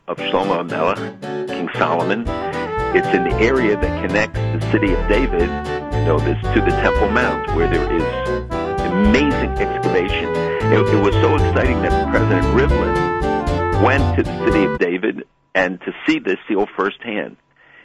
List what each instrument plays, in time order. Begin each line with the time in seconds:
0.17 steel-string acoustic guitar E3 G3 B3 D4 E4 G4 B4
0.43 steel-string acoustic guitar E3 G3 B3 D4 E4 G4 B4
0.69 steel-string acoustic guitar A2 C#3 E3 G3 A3 C#4 E4 G4 A4
0.96 steel-string acoustic guitar A2 C#3 E3 G3 A3 C#4 E4 G4 A4
1.21 steel-string acoustic guitar D3 F#3 A3 C#4 F#4 A4
1.48 steel-string acoustic guitar D3 F#3 A3 C#4 F#4 A4
1.73 steel-string acoustic guitar B2 G3 A3 D#4 A4 B4
2.01 steel-string acoustic guitar B2 G3 A3 D#4 A4 B4
2.25 upright bass E2, steel-string acoustic guitar E3 G3 B3 D4 E4 G4 B4, flugelhorn E4
2.42 flugelhorn G4
2.52 steel-string acoustic guitar E3 G3 B3 D4 E4 G4 B4, flugelhorn B4
2.66 flugelhorn A4
2.77 upright bass B1, steel-string acoustic guitar E3 G3 B3 D4 E4 G4 B4
2.92 flugelhorn G4
3.04 steel-string acoustic guitar E3 G3 B3 D4 E4 G4 B4
3.29 upright bass B1, steel-string acoustic guitar B2 F3 A3 D4 A4 B4, flugelhorn F4
3.44 flugelhorn E4
3.56 steel-string acoustic guitar B2 F3 A3 D4 A4 B4
3.70 flugelhorn D4
3.82 upright bass E2, steel-string acoustic guitar E3 C4 D4 G#4 C5
3.97 flugelhorn E4
4.09 steel-string acoustic guitar E3 C4 D4 G#4 C5, flugelhorn E4
4.34 upright bass A1, steel-string acoustic guitar E3 G3 C4 E4 A4
4.61 steel-string acoustic guitar E3 G3 C4 E4 A4
4.76 flugelhorn B4
4.86 upright bass E1, steel-string acoustic guitar E3 G3 C4 E4 A4
5.02 flugelhorn A4
5.13 steel-string acoustic guitar E3 G3 C4 E4 A4
5.29 flugelhorn G4
5.39 upright bass D2, steel-string acoustic guitar D3 A3 C4 F#4 A4, flugelhorn F#4
5.65 steel-string acoustic guitar D3 A3 C4 F#4 A4
5.81 flugelhorn D4
5.91 upright bass A1, steel-string acoustic guitar D3 A3 C4 F#4 A4
6.17 steel-string acoustic guitar D3 A3 C4 F#4 A4
6.42 upright bass G1, steel-string acoustic guitar D3 F#3 B3 D4 G4, flugelhorn F#4
6.57 flugelhorn G4
6.69 steel-string acoustic guitar D3 F#3 B3 D4 G4
6.84 flugelhorn B4
6.94 upright bass D2, steel-string acoustic guitar D3 F#3 B3 D4 G4
7.10 flugelhorn A4
7.21 steel-string acoustic guitar D3 F#3 B3 D4 G4
7.47 upright bass F#1, steel-string acoustic guitar C3 E3 F#3 A3 C4 E4 F#4 A4, flugelhorn G#4
7.61 flugelhorn F#4
7.73 steel-string acoustic guitar C3 E3 F#3 A3 C4 E4 F#4 A4
7.88 flugelhorn A4
7.98 upright bass B1, steel-string acoustic guitar B2 F#3 A3 D#4 F#4 B4, flugelhorn B4
8.12 flugelhorn C5
8.25 steel-string acoustic guitar B2 F#3 A3 D#4 F#4 B4
8.50 upright bass E2, steel-string acoustic guitar E3 G3 B3 D4 E4 G4 B4, flugelhorn E4
8.66 flugelhorn G4
8.78 upright bass E2, steel-string acoustic guitar E3 G3 B3 D4 E4 G4 B4
8.91 flugelhorn B4
9.04 upright bass D2, steel-string acoustic guitar E3 G3 B3 D4 E4 G4 B4
9.19 flugelhorn A4
9.30 upright bass C2, steel-string acoustic guitar E3 G3 B3 D4 E4 G4 B4
9.45 flugelhorn G4
9.56 upright bass B1, steel-string acoustic guitar B2 F3 A3 D4 A4 B4
9.83 steel-string acoustic guitar B2 F3 A3 D4 A4 B4
9.96 flugelhorn G#4
10.08 upright bass E2, steel-string acoustic guitar E3 B3 D4 G#4 B4
10.23 clarinet G#4, flugelhorn B4
10.35 steel-string acoustic guitar E3 B3 D4 G#4 B4
10.60 upright bass A2, steel-string acoustic guitar E3 G3 C4 E4 A4, clarinet E4, flugelhorn A4
10.74 clarinet G4, flugelhorn B4
10.86 upright bass G#2, steel-string acoustic guitar E3 G3 C4 E4 A4
11.01 muted upright bass stroke
11.11 upright bass G2, steel-string acoustic guitar E3 G3 C4 E4 A4, clarinet E4, flugelhorn A4
11.36 upright bass F2, steel-string acoustic guitar E3 G3 C4 E4 A4, clarinet E4, flugelhorn G4
11.52 clarinet D4, flugelhorn F4
11.63 upright bass E2, steel-string acoustic guitar E3 G3 B3 D4 E4 G4 B4, clarinet B3, flugelhorn E4
11.78 clarinet E4, flugelhorn G4
11.89 upright bass D2, steel-string acoustic guitar E3 G3 B3 D4 E4 G4 B4
12.04 clarinet C#4, flugelhorn E4
12.15 upright bass A1, steel-string acoustic guitar E3 G3 C#4 E4 A4
12.29 clarinet C#4, flugelhorn E4
12.41 upright bass C#2, steel-string acoustic guitar E3 G3 C#4 E4 A4
12.68 upright bass D2, steel-string acoustic guitar D3 F3 C4 D4 A4, clarinet F4, flugelhorn B4
12.84 clarinet F4, flugelhorn A4
12.95 upright bass E2, steel-string acoustic guitar D3 F3 C4 D4 A4
13.20 upright bass D2, steel-string acoustic guitar D3 F3 C4 D4 A4, clarinet D4, flugelhorn G4
13.40 clarinet D4, flugelhorn F4
13.46 upright bass F2, steel-string acoustic guitar D3 F3 C4 D4 A4
13.58 clarinet F4, flugelhorn A4
13.72 upright bass G2, steel-string acoustic guitar D3 F3 B3 D4 G4, clarinet D4, flugelhorn G4
13.89 clarinet D4, flugelhorn F4
13.98 upright bass F2, steel-string acoustic guitar D3 F3 B3 D4 G4
14.23 upright bass E2, steel-string acoustic guitar D3 F3 B3 D4 G4
14.39 clarinet G4, flugelhorn B4
14.49 upright bass D2, steel-string acoustic guitar D3 F3 B3 D4 G4
14.75 upright bass C2